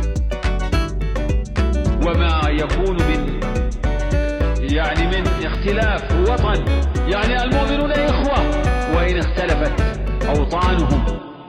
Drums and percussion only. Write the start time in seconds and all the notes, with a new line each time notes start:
0.02 shaker
0.16 kick, high bongo, shaker
0.32 low bongo, shaker
0.44 clap, shaker
0.59 shaker
0.72 kick, low conga, shaker
0.88 shaker
1.02 high bongo, low bongo, low conga
1.16 cross-stick, low bongo, shaker
1.29 kick, high bongo, shaker
1.45 shaker
1.57 cross-stick, clap, shaker
1.73 shaker
1.85 kick, low conga, shaker
2.02 shaker
2.14 cross-stick, low bongo
2.29 high bongo, shaker
2.42 kick, high bongo, shaker
2.59 low bongo, shaker
2.71 cross-stick, clap, shaker
2.86 shaker
2.99 kick, low conga, shaker
3.14 shaker
3.28 high bongo, low bongo, low conga
3.42 cross-stick, low bongo, shaker
3.55 kick, high bongo, shaker
3.72 shaker
3.83 cross-stick, shaker
3.99 shaker
4.11 kick, low conga, shaker
4.29 shaker
4.40 cross-stick, low bongo
4.56 shaker
4.68 kick, high bongo, shaker
4.85 low bongo, shaker
4.97 clap, shaker
5.12 shaker
5.25 kick, low conga, shaker
5.41 shaker
5.54 high bongo, low bongo, low conga
5.68 cross-stick, low bongo, shaker
5.82 kick, high bongo, shaker
5.98 shaker
6.10 cross-stick, shaker
6.26 shaker
6.37 kick, low conga, shaker
6.55 shaker
6.67 cross-stick, low bongo
6.82 shaker
6.95 kick, high bongo, shaker
7.11 low bongo, shaker
7.24 clap, shaker
7.39 shaker
7.52 kick, low conga, shaker
7.67 shaker
7.81 high bongo, low bongo, low conga
7.95 cross-stick, low bongo, shaker
8.08 kick, high bongo, shaker
8.24 shaker
8.36 cross-stick, shaker
8.52 shaker
8.64 kick, low conga, shaker
8.81 shaker
8.93 cross-stick, low bongo
9.08 shaker
9.21 kick, high bongo, shaker
9.38 low bongo, shaker
9.50 clap, shaker
9.65 shaker
9.78 kick, low conga, shaker
9.94 shaker
10.07 high bongo, low bongo, low conga
10.21 cross-stick, low bongo, shaker
10.35 kick, high bongo, shaker
10.51 shaker
10.63 cross-stick, clap, shaker
10.79 shaker
10.90 kick, low conga, shaker
11.08 shaker